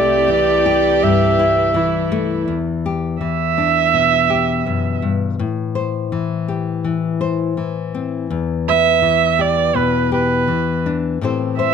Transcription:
Already playing: C2 C3 A3 E4 G4 A4 D5
0.28 E3
0.32 D5
0.66 G4
1.02 G2 E5
1.39 E4
1.74 E3 E4
2.12 A3
2.48 E2
2.86 G4
3.21 E3 E5
3.58 D4
3.94 B2
4.30 G4
4.66 F#2
5.02 G2
5.39 A2
5.75 C5
6.12 E3
6.48 G4
6.84 E3
7.21 C5
7.57 E3
7.94 C4
8.30 E2
8.69 B4 E5
9.02 E3
9.39 G4 D5
9.75 B2 B4
10.12 G4 B4
10.48 E3
10.86 D4
11.21 A2 E3 C4 G4 C5
11.59 C5 E5

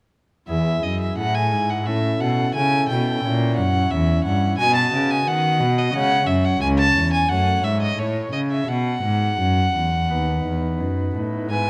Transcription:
0.48 E2 B3 E4 G#4 E5
0.83 F#2 D#5
1.01 E5
1.18 A2 F#5
1.34 G#5
1.52 G#2
1.70 F#5
1.86 A2 C#4 E4 A4 E5
2.20 B2 F#5
2.54 C#3 G#5
2.89 B2 G5
3.23 A#2 C#4 E4 C#5
3.56 F#2 F#5
3.91 E2 E5
4.24 G2 F#5
4.58 B2 B3 F#4 D#5 G#5
4.76 A5
4.93 C#3
5.11 G#5
5.25 D#3 F#5
5.60 B2
5.78 D#5
5.93 C#3 G#3 C#4 C#5 F#5
6.26 F#2 E5
6.44 F#5
6.61 C#2 G#5
6.78 A5
6.95 E2
7.13 G#5
7.29 F#2 A3 C#4 C#5 F#5
7.63 G#2 E5
7.82 D#5
7.98 A2 C#5
8.32 C#3 D#5
8.51 E5
8.67 B2 F#5
9.03 G#2
9.39 F#2
9.74 E2
10.09 D#2 B3 D#4 B4
10.45 E2
10.80 F#2
11.15 A2
11.50 G#2 B3 E4 B4 G#5

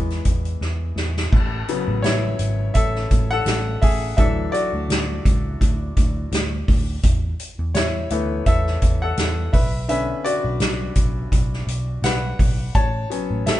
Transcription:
Already playing: E2 E3 G#3 B3 G#4 E5
0.10 snare, closed hi-hat
0.25 E2, kick, closed hi-hat
0.45 closed hi-hat
0.61 E2, snare
0.96 E2, snare
1.16 snare
1.32 A1, kick, crash
1.68 C#3 F#3 B3, closed hi-hat
1.88 A1
2.02 A1 E4 C#5, snare, closed hi-hat
2.39 G#1, closed hi-hat
2.74 A1 A4 E5, kick, closed hi-hat
2.95 snare
3.11 A1, kick, closed hi-hat
3.31 A4 F#5
3.46 A1, snare, closed hi-hat
3.82 A1 G#4 E5, kick, open hi-hat
4.17 D2 E3 F#3 D4 A4 E5, kick, closed hi-hat
4.52 F#4 D5, closed hi-hat
4.73 D2
4.88 D2, snare, closed hi-hat
5.25 C#2, kick, closed hi-hat
5.61 D2, kick, closed hi-hat
5.97 D2, kick, closed hi-hat
6.32 D2, snare, closed hi-hat
6.68 D2, kick, open hi-hat
7.03 E2, kick, closed hi-hat
7.39 closed hi-hat
7.59 E2
7.75 E2 E4 C#5, snare, closed hi-hat
8.10 D2 E3 A3 B3, closed hi-hat
8.46 E2 A4 E5, kick, closed hi-hat
8.66 snare
8.82 E2, kick, closed hi-hat
9.02 A4 F#5
9.17 E2, snare, closed hi-hat
9.53 B1 B4 E5, kick, open hi-hat
9.88 D3 B3 C#4 B4 E5, closed hi-hat
10.24 F#4 D5, closed hi-hat
10.45 B1
10.60 B1, snare, closed hi-hat
10.95 B1, kick, closed hi-hat
11.32 B1, kick, closed hi-hat
11.53 snare
11.67 B1, closed hi-hat
12.02 B1 B4 F#5, snare, closed hi-hat
12.39 B1, kick, open hi-hat
12.75 A1 C#5 A5, kick, closed hi-hat
13.10 F#3 B3 C#4, closed hi-hat
13.31 A1
13.46 A1 A4 E5, snare, closed hi-hat

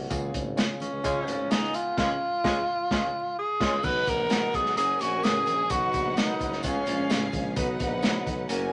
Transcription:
Already playing: A#3 F#4
0.10 C#2 C#3 F4 G#4 C#5, kick, closed hi-hat, tambourine, muted conga, low conga
0.34 G#1, kick, closed hi-hat, tambourine, high conga
0.45 high conga
0.57 F4 G#4 C#5, snare, closed hi-hat, tambourine, muted conga
0.69 high conga
0.80 C#2 C#4, closed hi-hat, tambourine, muted conga, low conga
0.92 C#2
1.03 C#3 F3 G#3 C#4 F4 G#4 C#5, kick, closed hi-hat, tambourine, muted conga, high conga
1.27 G#1 G#3 F4, closed hi-hat, tambourine, muted conga, high conga
1.50 C#2 B3 D#4 F4 G#4 D#5, snare, closed hi-hat, tambourine, high conga
1.64 snare
1.73 F4, closed hi-hat, tambourine, muted conga
1.97 C#2 C#3 G#3 F4 G#4 C#5, kick, snare, crash
2.44 C#2 G#3 F4 G#4 C#5, kick, snare
2.91 C#2 G#3 F4 G#4 C#5, kick, snare
3.39 G#4
3.60 C#2 G#3 F4 G#4 C#5, kick, snare, crash
3.83 B1 B3 D#4 F#4 B4 F#5, kick, crash, tambourine, muted conga, low conga
4.06 A#1 A#4, kick, closed hi-hat, tambourine, high conga
4.18 high conga
4.29 A#3 D#4 F#4 G#4, snare, closed hi-hat, tambourine
4.42 high conga
4.53 B1 B3 G#4, kick, closed hi-hat, tambourine, low conga
4.66 snare
4.76 F#1 C#4 F#4 G#4 A#4 G#5, closed hi-hat, tambourine, muted conga, high conga
4.99 A#1 F#4, closed hi-hat, tambourine, high conga
5.23 A1 C#4 F#4 G#4 A#4, snare, closed hi-hat, tambourine, muted conga, high conga
5.46 A#1, closed hi-hat, tambourine, low conga
5.70 B1 B2 D#4 F#4 B4 F#5, kick, closed hi-hat, tambourine, muted conga, low conga
5.93 A#1, kick, closed hi-hat, tambourine, muted conga, high conga
6.05 high conga
6.17 B1 D#4 F#4 A#4, snare, closed hi-hat, tambourine
6.28 high conga
6.39 F#1 C#4 A#4, kick, closed hi-hat, tambourine, muted conga, low conga
6.53 snare
6.63 C#2 C#3 B3 C#4 F4 G#4 C#5 F5, kick, closed hi-hat, tambourine, muted conga, high conga
6.86 A#1 G#3 F4, closed hi-hat, tambourine, muted conga, high conga
7.10 A1 F4 G#4 C#5, snare, closed hi-hat, tambourine, muted conga, high conga
7.32 A#1, kick, closed hi-hat, tambourine, muted conga, low conga
7.55 B1 B3 D#4 F#4 B4 F#5, kick, closed hi-hat, tambourine, muted conga, low conga
7.79 A#1, kick, closed hi-hat, tambourine, high conga
7.91 high conga
8.02 D#4 F#4 C#5, snare, closed hi-hat, tambourine
8.15 high conga
8.26 B1, kick, closed hi-hat, tambourine, muted conga, low conga
8.48 F#1 A#3 C#4 F#4 A#4 G#5, closed hi-hat, tambourine, muted conga, high conga

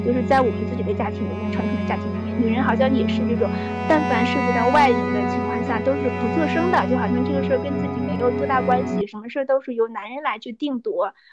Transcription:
Already playing: F#2 B2 F#3 G#3 B3 F#4 G#4 C#5
0.94 G#3
1.76 E5
2.14 A3
3.36 B3
5.66 C#4
5.71 B3
7.73 C#3
8.07 F#3

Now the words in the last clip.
就是在我们自己的家庭里面，传统的家庭里面，女人好像也是这种，但凡涉及到外人的情况下，都是不做声的，就好像这个事儿跟自己没有多大关系，什么事儿都是由男人来去定夺，